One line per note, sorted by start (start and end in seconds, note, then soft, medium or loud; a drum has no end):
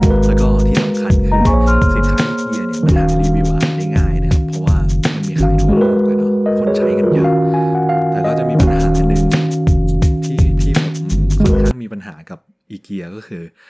0.00 0.71 G#1 medium
0.00 1.40 G#3 medium
0.00 1.42 F#4 medium
0.00 0.23 F5 soft
0.00 0.23 A#5 medium
0.00 kick loud
0.00 closed hi-hat medium
0.00 shaker medium
0.06 1.45 A#4 medium
0.10 1.47 B4 medium
0.23 shaker soft
0.38 shaker soft
0.59 shaker soft
0.75 finger snap medium
0.75 snare loud
0.75 closed hi-hat medium
0.75 shaker medium
0.94 shaker soft
1.10 1.43 F#1 medium
1.10 kick loud
1.10 shaker soft
1.31 1.46 D#5 medium
1.31 1.45 A#5 medium
1.41 2.83 A#3 medium
1.45 1.78 A#1 loud
1.45 2.85 G#4 medium
1.45 1.66 G#5 medium
1.45 1.66 C#6 medium
1.45 kick medium
1.45 closed hi-hat medium
1.45 shaker medium
1.49 2.87 C5 medium
1.53 2.90 C#5 medium
1.67 2.70 C6 medium
1.67 2.70 F6 medium
1.67 shaker soft
1.82 2.14 G1 medium
1.82 kick loud
1.82 shaker medium
2.03 shaker soft
2.18 finger snap medium
2.18 snare loud
2.18 closed hi-hat medium
2.18 shaker medium
2.38 shaker medium
2.53 shaker soft
2.73 shaker medium
2.83 5.32 D#3 medium
2.87 3.56 D#1 medium
2.87 5.34 C#4 medium
2.87 kick loud
2.87 closed hi-hat medium
2.87 shaker medium
2.92 5.36 F#4 medium
2.96 5.38 F5 medium
3.09 shaker soft
3.24 shaker soft
3.45 shaker soft
3.61 finger snap medium
3.61 snare loud
3.61 closed hi-hat medium
3.61 shaker medium
3.80 shaker soft
3.96 4.28 F1 medium
3.96 kick medium
3.96 shaker soft
4.31 kick medium
4.31 closed hi-hat medium
4.31 shaker medium
4.53 shaker soft
4.67 5.00 F#1 medium
4.67 kick loud
4.67 shaker medium
4.89 shaker soft
5.04 finger snap medium
5.04 snare loud
5.04 closed hi-hat medium
5.04 shaker medium
5.23 shaker soft
5.36 5.71 G1 medium
5.36 5.73 D#3 medium
5.36 5.74 C#4 soft
5.36 shaker soft
5.40 5.71 F#4 soft
5.40 5.76 F5 medium
5.59 shaker soft
5.69 7.11 G#3 medium
5.73 6.43 F#4 medium
5.77 6.46 A#4 medium
5.81 6.48 B4 medium
6.46 6.66 A#4 soft
6.46 6.66 D#5 medium
6.67 6.81 G#4 medium
6.67 6.81 C#5 medium
6.82 7.02 F#4 medium
6.82 7.02 B4 medium
7.03 7.37 F4 soft
7.03 7.37 A#4 medium
7.11 8.53 D#3 medium
7.16 8.56 C#4 medium
7.20 8.58 F#4 medium
7.24 7.88 F5 medium
7.54 7.73 G#5 medium
7.75 7.88 F#5 medium
7.89 8.22 F5 medium
8.25 8.58 D#5 medium
8.54 11.39 D#3 medium
8.59 9.28 D#1 loud
8.59 11.41 C#4 medium
8.59 kick loud
8.59 closed hi-hat medium
8.59 shaker medium
8.63 11.43 F#4 medium
8.67 11.45 F5 medium
8.80 shaker soft
8.81 shaker medium
8.95 shaker soft
9.16 shaker soft
9.18 shaker medium
9.31 finger snap medium
9.31 snare loud
9.31 closed hi-hat medium
9.31 shaker medium
9.51 shaker soft
9.67 10.00 F1 loud
9.67 kick medium
9.67 shaker soft
9.88 shaker medium
10.02 kick medium
10.02 closed hi-hat medium
10.02 shaker medium
10.23 shaker soft
10.38 10.71 F#1 medium
10.38 kick loud
10.38 shaker medium
10.60 shaker soft
10.60 shaker medium
10.75 finger snap medium
10.75 snare loud
10.75 closed hi-hat medium
10.75 shaker medium
10.95 shaker soft
10.95 shaker medium
11.10 11.43 G1 medium
11.10 shaker soft
11.30 shaker soft
11.32 shaker soft
11.40 11.71 G#3 medium
11.44 11.71 G#1 loud
11.44 11.71 F#4 medium
11.44 kick loud
11.44 closed hi-hat medium
11.44 shaker medium
11.49 11.71 A#4 medium
11.53 11.71 B4 medium
11.66 shaker soft
11.68 shaker medium